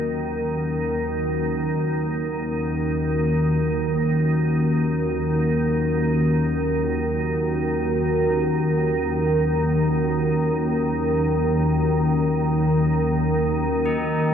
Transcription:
Already playing: D#2 D#3 C#4 D#4 F#4 A#4
13.86 D#4

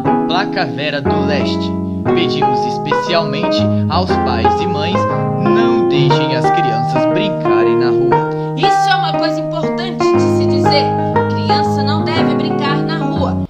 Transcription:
0.05 C#3 E3 B3 E4 G#4
1.05 F#2 F#3 G#3 E4 G#4
1.40 E4
2.05 B2 D#3 G#3 F#4
2.42 G#4
2.92 B4
3.07 G#3
3.43 D#4
3.58 G#2
3.92 F#2
4.09 F2 G#3 C4 F4 G4
4.45 G#4
4.59 G2
4.92 G#2 C5
5.09 A#2 D3 G#3 C4
5.46 F4
5.60 C3
5.94 D3
6.10 D#3 A#3 D#4 A#4
6.44 G4
6.96 D#4
7.11 A#3
7.45 F4
7.61 A#3
8.11 D#3 A#4
8.63 G4
9.14 D#4
9.63 A#3
10.00 F4
10.13 G#2 D#3 C4 D#4
10.48 D#4
10.64 D#3 G#4
10.98 D#4
11.14 G#2 A#4
11.49 G#4
11.65 G#2
11.99 A#2
12.16 B2 D#3 G#3 C#4 F#4
12.50 F#4
12.66 D#3
13.01 C#4
13.16 F#2

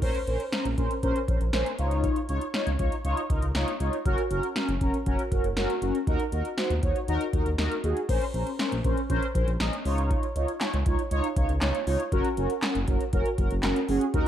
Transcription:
0.02 A#1 C#4 A#4 C5, kick, crash
0.15 closed hi-hat
0.27 A#1 C#4 A#4 C5, closed hi-hat
0.40 closed hi-hat
0.52 C#4 A#4 C5, snare, closed hi-hat
0.65 A#1, closed hi-hat
0.78 A#1 C#4 A#4 C5, kick, closed hi-hat
0.91 closed hi-hat
1.03 A#1 C#4 A#4 C5, kick, closed hi-hat
1.16 closed hi-hat
1.28 A#1 C#4 A#4 C5, kick, closed hi-hat
1.41 A#1, closed hi-hat
1.53 A#1 C#4 A#4 C5, snare, closed hi-hat
1.66 closed hi-hat
1.79 C#2 D#4 F4 C#5, closed hi-hat
1.91 closed hi-hat
2.04 kick, closed hi-hat
2.16 closed hi-hat
2.29 C#2 D#4 F4 C#5, closed hi-hat
2.41 closed hi-hat
2.54 D#4 F4 C#5, snare, closed hi-hat
2.67 C#2, closed hi-hat
2.79 C#2 D#4 F4 C#5, kick, closed hi-hat
2.92 closed hi-hat
3.04 C#2 D#4 F4 C#5, closed hi-hat
3.17 closed hi-hat
3.30 C#2 D#4 F4 A#4, kick, closed hi-hat
3.42 C#2, closed hi-hat
3.55 C#2 D#4 F4 C#5, snare, closed hi-hat
3.68 closed hi-hat
3.80 C#2 D#4 F4 C#5, closed hi-hat
3.93 closed hi-hat
4.06 F#1 C#4 F#4 A#4, kick, closed hi-hat
4.18 closed hi-hat
4.31 F#1 C#4 F#4 A#4, closed hi-hat
4.43 closed hi-hat
4.56 C#4 F#4 A#4, snare, closed hi-hat
4.69 F#1, closed hi-hat
4.81 F#1 C#4 F#4 A#4, kick, closed hi-hat
4.94 closed hi-hat
5.06 F#1 C#4 F#4 A#4, kick, closed hi-hat
5.19 closed hi-hat
5.32 F#1 C#4 F#4 A#4, kick, closed hi-hat
5.44 F#1, closed hi-hat
5.57 F#1 C#4 F#4 A#4, snare, closed hi-hat
5.70 closed hi-hat
5.82 F#1 C#4 F#4 A#4, closed hi-hat
5.95 closed hi-hat
6.07 D#2 D#4 F#4 A#4, kick, closed hi-hat
6.20 closed hi-hat
6.32 D#2 D#4 F#4 A#4, closed hi-hat
6.45 closed hi-hat
6.58 D#4 F#4 C5, snare, closed hi-hat
6.70 D#2, closed hi-hat
6.83 D#2 D#4 F#4 C#5, kick, closed hi-hat
6.96 closed hi-hat
7.08 D#2 D#4 F#4 A#4, closed hi-hat
7.21 closed hi-hat
7.33 D#2 D#4 F#4 A#4, kick, closed hi-hat
7.46 D#2, closed hi-hat
7.58 D#2 D#4 F#4 A#4, snare, closed hi-hat
7.72 closed hi-hat
7.84 D#2 D#4 F#4 G#4, closed hi-hat
7.97 closed hi-hat
8.09 A#1 C#4 A#4 C5, kick, closed hi-hat, crash
8.21 closed hi-hat
8.34 A#1 C#4 A#4 C5, closed hi-hat
8.47 closed hi-hat
8.59 C#4 A#4 C5, snare, closed hi-hat
8.72 A#1, closed hi-hat
8.84 A#1 C#4 A#4 C5, kick, closed hi-hat
8.97 closed hi-hat
9.10 A#1 C#4 A#4 C5, kick, closed hi-hat
9.23 closed hi-hat
9.35 A#1 C#4 A#4 C5, kick, closed hi-hat
9.48 A#1, closed hi-hat
9.60 A#1 C#4 A#4 D#5, snare, closed hi-hat
9.73 closed hi-hat
9.85 C#2 D#4 F4 C#5, open hi-hat
9.98 closed hi-hat
10.11 kick, closed hi-hat
10.23 closed hi-hat
10.36 C#2 D#4 F4 C#5, closed hi-hat
10.48 closed hi-hat
10.61 D#4 F4 C#5, snare, clap, closed hi-hat
10.73 C#2, closed hi-hat
10.86 C#2 D#4 F4 C#5, kick, closed hi-hat
10.99 closed hi-hat
11.11 C#2 D#4 F4 C#5, closed hi-hat
11.24 closed hi-hat
11.37 C#2 D#4 F4 C#5, kick, closed hi-hat
11.49 C#2, closed hi-hat
11.61 C#2 D#4 F4 C#5, snare, clap, closed hi-hat
11.75 closed hi-hat
11.87 C#2 D#4 F4 C#5, open hi-hat
12.00 closed hi-hat
12.12 F#1 C#4 F#4 A#4, kick, closed hi-hat
12.25 closed hi-hat
12.37 F#1 C#4 F#4 A#4, closed hi-hat
12.50 closed hi-hat
12.62 C#4 F#4 A#4, snare, clap, closed hi-hat
12.75 F#1, closed hi-hat
12.88 F#1 C#4 F#4 A#4, kick, closed hi-hat
13.01 closed hi-hat
13.13 F#1 C#4 F#4 A#4, kick, closed hi-hat
13.26 closed hi-hat
13.38 F#1 C#4 F#4 A#4, kick, closed hi-hat
13.51 F#1, closed hi-hat
13.63 F#1 C#4 F#4 A#4, snare, clap, closed hi-hat
13.76 closed hi-hat
13.89 F#1 C#4 F#4 G#4, open hi-hat
14.01 closed hi-hat
14.14 D#2 D#4 F#4 A#4, kick, closed hi-hat

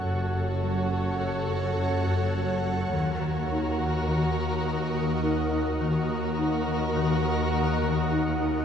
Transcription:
0.04 F#1 F#2 F#4 A4 C#5 F#5
0.33 F#2
0.63 F#3
0.92 F#2
1.20 F#2
1.49 F#2
1.78 F#2
2.07 F#2
2.36 F#3
2.64 F#3
2.93 D#2 D#3 F#4 A#4 D#5 F#5
3.22 D#3
3.51 D#4
3.80 D#3
4.08 D#3
4.66 D#3
4.95 D#3
5.23 D#4
5.52 D#4
5.81 D#2 D#3 F#4 A#4 D#5 F#5
6.38 D#4
6.67 D#3
6.96 D#3
7.25 D#3
7.54 D#3
7.83 D#3
8.12 D#4
8.41 D#4

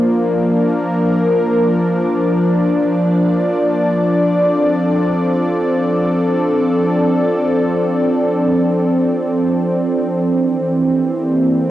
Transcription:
Already playing: F3 A#3 D4 D5
0.15 A#4
4.24 A4
4.38 C4
10.23 E3
10.61 G4
10.98 A#3

